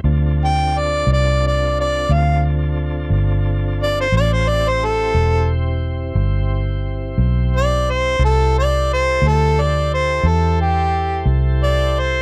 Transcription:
0.04 1.03 D2 medium
0.04 4.08 C4 medium
0.04 4.08 D4 medium
0.04 4.08 F4 medium
0.04 4.09 A4 medium
0.45 0.80 G5 medium
0.78 1.08 D5 medium
1.07 2.05 C2 medium
1.13 1.43 D5 medium
1.47 1.77 D5 medium
1.80 2.14 D5 medium
2.09 3.08 D2 medium
2.09 2.43 F5 medium
3.10 4.09 G1 medium
3.83 3.96 D5 medium
4.01 4.14 C5 medium
4.12 5.11 A1 medium
4.12 4.47 C#4 medium
4.12 4.47 F4 medium
4.12 4.47 G#4 medium
4.12 4.46 C5 medium
4.17 4.34 D5 medium
4.33 4.50 C5 medium
4.47 8.17 C4 medium
4.47 8.17 E4 medium
4.47 8.16 G4 medium
4.47 8.16 C5 medium
4.47 4.70 D5 medium
4.68 4.86 C5 medium
4.85 5.48 A4 medium
5.14 6.13 E1 medium
6.15 7.14 G1 medium
7.18 8.17 B1 medium
7.56 7.92 D5 medium
7.90 8.21 C5 medium
8.19 9.18 C2 medium
8.19 12.22 E4 medium
8.19 12.22 G4 medium
8.19 12.22 A4 medium
8.19 12.22 C5 medium
8.25 8.55 A4 medium
8.58 8.89 D5 medium
8.93 9.29 C5 medium
9.22 10.20 D2 medium
9.27 9.63 A4 medium
9.61 9.91 D5 medium
9.94 10.29 C5 medium
10.23 11.22 E2 medium
10.28 10.58 A4 medium
10.62 11.25 G4 medium
11.26 12.22 C2 medium
11.63 12.01 D5 medium
11.99 12.22 C5 medium

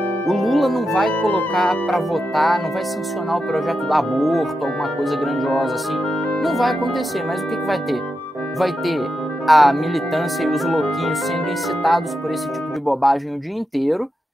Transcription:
0.00 0.18 B2 medium
0.00 0.24 G3 soft
0.00 0.25 F4 soft
0.00 0.25 D5 soft
0.00 0.63 G5 medium
0.24 0.79 C3 medium
0.24 0.44 E3 soft
0.24 0.45 E4 soft
0.24 0.45 C5 soft
0.45 0.85 E3 medium
0.45 0.85 E4 medium
0.45 0.85 C5 medium
0.86 1.40 A2 medium
0.86 1.06 E3 soft
0.86 1.06 E4 soft
0.86 1.06 C5 soft
0.86 1.08 A5 medium
1.06 1.47 E3 medium
1.06 1.48 E4 medium
1.06 1.47 C5 medium
1.06 1.25 B5 medium
1.26 1.48 C6 medium
1.47 2.03 G2 medium
1.47 1.68 G3 soft
1.47 1.68 F4 soft
1.47 1.69 D5 soft
1.47 1.89 B5 medium
1.69 2.10 G3 soft
1.69 2.10 F4 soft
1.69 2.10 D5 soft
1.90 1.96 G5 medium
2.10 2.58 C3 medium
2.10 2.32 G3 soft
2.10 2.32 E4 soft
2.10 2.32 C5 soft
2.10 3.15 E5 medium
2.32 2.95 G3 soft
2.32 2.95 E4 soft
2.32 2.95 C5 soft
2.75 3.31 C3 medium
2.96 3.38 G3 soft
2.96 3.38 E4 soft
2.96 3.38 C5 soft
3.38 4.59 C3 soft
3.38 4.03 G3 soft
3.38 3.98 D#4 soft
3.38 3.61 G4 medium
3.38 4.03 D#5 soft
3.60 3.79 G#4 medium
3.79 3.89 A#4 medium
4.01 4.62 D#3 soft
4.01 4.62 C4 soft
4.01 4.34 G#4 soft
4.01 4.64 C5 soft
4.33 4.42 G4 soft
4.43 4.52 D#4 soft
4.62 5.25 B2 soft
4.62 5.25 D3 soft
4.62 5.23 D4 soft
4.62 4.83 G4 medium
4.62 5.26 D5 soft
4.83 4.93 A#4 medium
5.04 5.26 G#4 medium
5.24 5.85 C3 medium
5.24 5.84 D#3 soft
5.24 5.69 C4 soft
5.24 5.47 A#4 medium
5.24 5.83 D#5 medium
5.45 5.66 C5 medium
5.64 5.83 A#4 medium
5.83 6.48 G#2 medium
5.83 6.48 D#3 soft
5.83 6.43 C4 soft
5.83 6.03 G#4 medium
5.83 6.48 C5 medium
6.03 6.25 A#4 medium
6.24 6.45 C5 medium
6.44 7.11 D2 soft
6.44 6.92 F3 soft
6.44 7.08 C4 soft
6.44 6.64 A#4 medium
6.44 7.08 F5 medium
6.65 6.75 G4 medium
6.87 6.97 G#4 medium
7.08 7.71 G2 soft
7.08 7.74 D#3 soft
7.08 7.75 C4 soft
7.08 8.11 G4 medium
7.08 7.67 G5 soft
7.71 8.13 G2 soft
7.71 8.14 D3 soft
7.71 8.15 B3 soft
7.71 7.77 B5 soft
7.95 8.13 C6 soft
8.14 8.34 D6 soft
8.34 8.44 C3 soft
8.34 8.56 D#3 soft
8.34 8.55 C4 soft
8.34 8.58 G4 soft
8.34 8.99 D#5 soft
8.56 8.65 C3 soft
8.56 8.76 D#3 soft
8.56 8.76 C4 soft
8.56 8.76 G#4 soft
8.77 8.86 C3 soft
8.77 8.97 D#3 soft
8.77 8.97 C4 soft
8.77 8.99 A#4 medium
8.97 9.06 C3 soft
8.97 9.17 D#3 soft
8.97 9.18 C4 soft
8.97 9.28 G#4 soft
8.97 9.57 C5 soft
9.18 9.27 C3 soft
9.18 9.38 D#3 soft
9.18 9.38 C4 soft
9.29 9.38 G4 soft
9.38 9.48 C3 soft
9.38 9.58 D#3 soft
9.38 9.58 C4 soft
9.38 9.49 D#4 soft
9.58 9.67 B2 soft
9.58 9.78 F3 soft
9.58 9.78 D4 soft
9.58 10.62 G4 medium
9.58 9.64 D5 soft
9.78 9.87 B2 soft
9.78 9.98 F3 soft
9.78 9.99 D4 soft
9.78 9.84 D#5 soft
9.99 10.08 B2 soft
9.99 10.18 F3 soft
9.99 10.19 D4 soft
9.99 10.20 F5 medium
10.18 10.28 C3 soft
10.18 10.39 D#3 soft
10.18 10.40 C4 soft
10.18 10.56 D#5 medium
10.39 10.48 C3 medium
10.39 10.58 D#3 soft
10.39 10.60 C4 soft
10.59 10.69 C3 soft
10.59 10.79 D#3 soft
10.59 10.80 C4 soft
10.59 10.81 A#4 medium
10.79 10.89 G#2 medium
10.79 10.99 D#3 soft
10.79 11.00 C4 soft
10.79 11.01 G#4 medium
10.79 12.03 F5 medium
11.00 11.10 G#2 medium
11.00 11.20 D#3 soft
11.00 11.21 C4 soft
11.00 11.23 A#4 medium
11.21 11.31 G#2 soft
11.21 11.42 D#3 soft
11.21 11.42 C4 soft
11.21 11.43 C5 medium
11.42 11.51 G2 medium
11.42 11.63 F3 soft
11.42 11.63 D4 soft
11.42 11.66 B4 medium
11.63 11.72 G2 soft
11.63 11.84 F3 soft
11.63 11.84 D4 soft
11.63 11.85 G#4 medium
11.84 11.94 G2 soft
11.84 12.05 F3 soft
11.84 12.06 D4 soft
11.84 11.95 G4 medium
12.05 12.15 C3 soft
12.05 12.27 D#3 soft
12.05 12.27 C4 soft
12.05 12.76 D#4 soft
12.05 12.65 D#5 soft
12.27 12.37 C3 soft
12.27 12.48 D#3 soft
12.27 12.48 C4 soft
12.49 12.58 C3 soft
12.49 12.70 D#3 soft
12.49 12.70 C4 soft
12.69 12.76 C3 soft
12.69 12.76 D#3 soft
12.69 12.76 C4 soft
12.69 12.76 G5 soft

